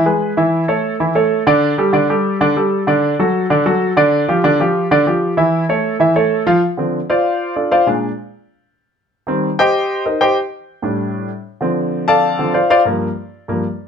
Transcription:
grand piano
0.06 G#3 G#4 B4
0.37 E3 E4 E5
0.68 A3 A4 C#5
1.00 E3 E4 E5
1.15 A3 A4 C#5
1.47 D3 D4 D5
1.78 G3 G4 A4
1.93 D3 D4 D5
2.10 G3 G4 A4
2.41 D3 D4 D5
2.56 G3 G4 A4
2.87 D3 D4 D5
3.19 F#3 F#4 A4
3.50 D3 D4 D5
3.66 F#3 F#4 A4
3.97 D3 D4 D5
4.28 F3 F4 G4
4.44 D3 D4 D5
4.60 F3 F4 G4
4.91 D3 D4 D5
5.06 F3 F4 G4
5.37 E3 E4 E5
5.69 A3 A4 C#5
6.00 E3 E4 E5
6.16 A3 A4 C#5
6.47 F3 F4 F5
6.77 D3 F3 C4
7.10 F4 C5 D5 F5
7.56 D4 F4 A4 D5
7.72 F4 C5 D5 F5
7.86 A#2 G#3 D4
9.27 D#3 G3 C4
9.59 G4 C5 D#5 G5
10.06 D#4 A#4 C5 D#5
10.21 G4 C5 D#5 G5
10.82 A2 G3 D4
11.61 D3 F3 C4
12.08 A4 D5 F5 A5
12.39 D3 F3 C4
12.54 F4 C5 D5 F5
12.70 F4 C5 D5 F5
12.85 G2 F3 A#3
13.48 G2 F3 A#3

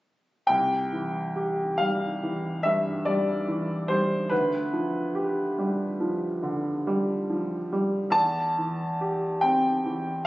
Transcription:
upright piano
0.47 C2 G5
0.92 E3
1.36 G4
1.78 G3 F5
2.23 E3
2.63 G2 E5
3.05 G3 D5
3.48 E3
3.88 G3 C5
4.30 D2 B4
4.73 F3
5.15 G4
5.58 G3
6.00 F3
6.43 D3
6.87 G3
7.30 F3
7.72 G3
8.10 E2 A5
8.58 E3
9.01 G4
9.41 C4 G5
9.85 E3

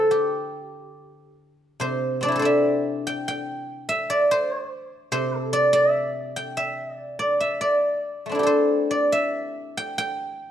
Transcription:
guzheng
Already playing: D3 A3 D4 E4 A4 C5 D5
0.11 G4
1.80 C3 C5
2.21 C4 D4 D5
2.28 E4 G4
2.36 A4 C5
2.42 D5 E5
3.07 G5
3.28 G5
3.89 E5
4.10 D5
4.31 C5
5.12 C3 C5
5.38 A4
5.53 D5
5.73 D5
5.91 E5
6.36 G5
6.57 E5
6.95 D5
7.19 D5
7.40 E5
7.61 D5
8.26 A3 C4
8.32 D4 E4
8.39 G4
8.43 A4 C5
8.91 D5
9.12 E5
9.77 G5
9.98 G5

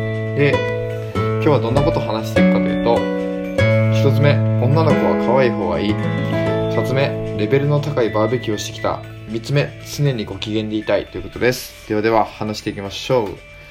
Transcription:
nylon-string guitar
Already playing: A2 A3 C#4 A4
0.53 B4
1.15 A2 A4
1.76 D5
2.36 F#3 D4 C#5
2.96 B4
3.58 A2 C#5
4.90 G#3 E4 B4
5.89 A2
6.03 E3
6.18 C#4
6.33 E4
6.46 A4

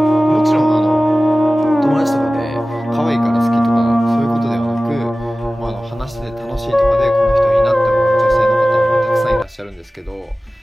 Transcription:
duduk
Already playing: A#2 D#4
1.65 D4
1.84 C#4
2.77 A#3
6.05 A#2
6.72 C#5
7.75 C5
9.38 B4

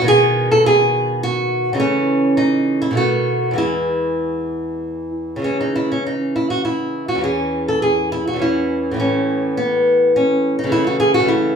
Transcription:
nylon-string guitar
0.01 B2 D#3
0.07 B3 G#4
0.51 A4
0.66 G#4
1.23 F#4
1.73 C#3 E3 D#4
1.78 A3 C#4
2.37 D#4
2.82 E4
2.91 B2 D#3
2.95 A3 F#4
3.51 E2 E3
3.56 G#3 E4
5.36 C#3 E3
5.42 G#3 C#4
5.61 D#4
5.76 E4
5.92 C#4
6.06 D#4
6.36 E4
6.50 F#4
6.65 E4
7.08 F#4
7.15 E2 E3
7.21 C#4 G#4
7.68 A4
7.82 G#4
8.12 E4
8.27 F#4
8.33 E2 E3
8.39 C#4 E4
8.91 A2 E3
8.96 A3 C#4
9.57 B3
10.16 C#4
10.59 D#4
10.64 C#3 E3
10.69 A3 E4
10.87 F#4
11.00 G#4
11.14 F#4
11.20 C#3 E3
11.25 A3 E4

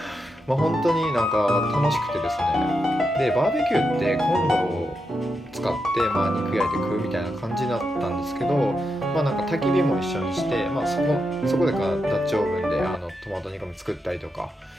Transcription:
grand piano
0.58 A2 G#3 C#4 B5
0.74 A5
0.88 B5
1.03 C#6
1.18 D#6
1.34 D6
1.48 A#2 G#3 D4 D#6
1.63 D6
1.74 B5
1.84 A#5
1.94 B5
2.09 D5
2.24 F5
2.39 G#5
2.54 D#3 F#3 C#4 F#5
2.69 F5
2.84 F#5
3.00 E5
3.15 F5
3.29 D#5
3.44 E5
3.59 F5
3.73 C#3 E3 B3 F#5
3.90 B4
4.05 D#5
4.19 G#5
4.34 F#2 E3 A#3 A#5
4.50 F#5
5.09 B2 A3 D4
5.54 B2 A3 D4
5.70 B5
5.85 C#6
6.00 E6
6.11 G2 C#6
6.15 F3 B3 D6
6.60 C6
6.75 G#2 F#3 C4
7.50 G#3 G#4 G#5
7.80 C#4 C#5 C#6
7.95 F3 F4 F5
8.11 C#4 C#5 C#6
8.41 F3 F4 F5
8.56 C#3 C#4 C#5
8.71 F3 F4 F5
9.01 C#3 C#4 C#5
9.31 G#3 G#4 G#5
9.61 C#3 C#4 C#5
9.91 F#3 F#4 F#5
10.21 C#4 C#5 C#6
10.37 E3 E4 E5
10.52 C#4 C#5 C#6
10.82 F3 F4 F5
10.97 D3 D4 D5
11.12 F3 F4 F5
11.42 C3 C4 C5
11.73 G3 G4 G5
12.03 D3 D4 D5
12.33 A3 A4 A5
12.63 D4 D5 D6
12.79 F#3 F#4 F#5

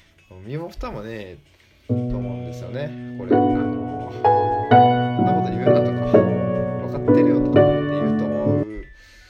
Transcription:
upright piano
1.89 B2
3.30 B3 D4 F#4 B4 F#5
4.24 B4 G#5
4.71 B2 B4 F#5
5.19 F#3
5.66 B2 F#4 D5
6.13 F#3 F#4 C#5
7.07 B2 D4 B4
7.54 D3 F#4 D5
8.00 A3
8.46 D3

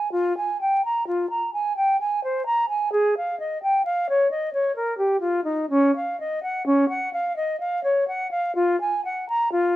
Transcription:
flute
Already playing: G#5
0.12 F4
0.37 G#5
0.61 G5
0.85 A#5
1.07 F4
1.30 A#5
1.54 G#5
1.77 G5
2.00 G#5
2.24 C5
2.46 A#5
2.69 G#5
2.92 G#4
3.17 F5
3.40 D#5
3.63 G5
3.85 F5
4.09 C#5
4.31 D#5
4.53 C#5
4.76 A#4
4.98 G4
5.21 F4
5.44 D#4
5.70 C#4
5.96 F5
6.20 D#5
6.43 F#5
6.66 C#4
6.89 F#5
7.13 F5
7.36 D#5
7.60 F5
7.84 C#5
8.08 F#5
8.31 F5
8.55 F4
8.81 G#5
9.05 F#5
9.29 A#5
9.52 F4

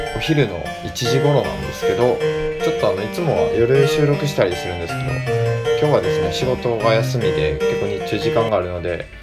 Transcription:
harpsichord
Already playing: D3
0.06 G5
0.26 G#5
0.66 F3 D5
1.05 D#3 F5
1.24 D3
1.44 G3 D5
1.63 C5
1.82 F3 A#4
2.01 D5
2.20 D#3 C5
2.60 F3 A#4
2.79 D5
2.98 G3
3.18 G#3
3.36 A#3
3.75 D#3 D#5
3.83 F5
3.89 D#5
4.13 G3
4.51 D3 G5
4.89 C3 F5
5.08 D#5
5.27 A#2 D5
5.46 C5
5.65 D3 A#4
5.85 D5
6.03 D#3 C5
6.23 F3
6.42 G3
6.80 C3 D#5
7.21 D#3 C5
7.60 G3 A#4
8.00 F3
8.21 D#3
8.41 D3

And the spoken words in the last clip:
お昼の1時頃なんですけど ちょっとあのいつもは夜収録したりするんですけど今日はですね仕事が休みで結構日中時間があるので